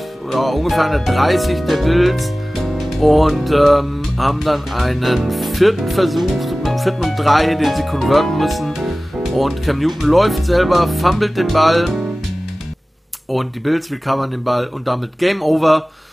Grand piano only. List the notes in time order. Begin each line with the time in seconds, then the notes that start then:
Already playing: G4 A#4 D#5
0.32 D#3 G3 A#3 C#4
0.70 B4 D#5 G#5
1.06 C#3 F#3 B3 D#4 F#5
1.32 F#4 B4 D#5
1.68 F#4 A#4 C#5
1.81 C#3 F#3 B3 D#4
2.06 D#4 F#4 C5
2.55 E3 F#3 C4 D#4
3.30 E3 F#3 C4 F#4
5.04 E3 A3 D4 F#4
5.77 C#3 F#3 B3 E4
6.27 C#3 F#3 B3 E4
6.65 C#5 D#5 G#5
7.03 F#5
7.27 D#5
7.40 A#4 D#5 F#5
7.65 C#5 D#5 G#5
8.01 D#3 G#3 C#4 F4 A#5
8.15 D#5 G#5 B5
8.40 B4 D#5 G#5
8.77 F#3 B3 E4 G#4
9.13 F#3 B3 E4 G#4
10.25 D#3 G#3 C#4 F#4
10.62 D#3 G#3 C#4 F#4
11.36 D#3 G#3 C#4 F4
11.86 F#3 G#3 D4 F#4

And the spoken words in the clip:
ja, ungefähr eine 30 der Bills und ähm, haben dann einen vierten Versuch, vierten und drei, den sie konverten müssen. Und Cam Newton läuft selber, fummelt den Ball und die Bills recovern den Ball und damit Game Over.